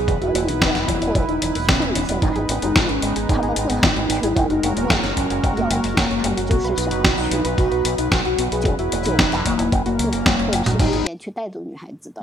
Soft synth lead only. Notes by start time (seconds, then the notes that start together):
Already playing: G#4
0.22 F#4
0.48 D#4
0.88 E4
1.28 D#4
1.69 C#4
2.22 D#4
2.62 D#4
2.89 C#4
3.29 D#4
3.70 B3
3.96 D#4
4.23 E4
4.50 D#4
4.77 A#3
5.17 C#4
5.57 A#3
5.97 A#3
6.51 F#4
6.91 F#4
7.18 D#4
7.58 F#4
7.98 D#4
8.25 F#4
8.52 G#4
8.79 F#4
9.06 D#4
9.46 A#3
9.86 A#3
10.26 A#3
10.80 D#4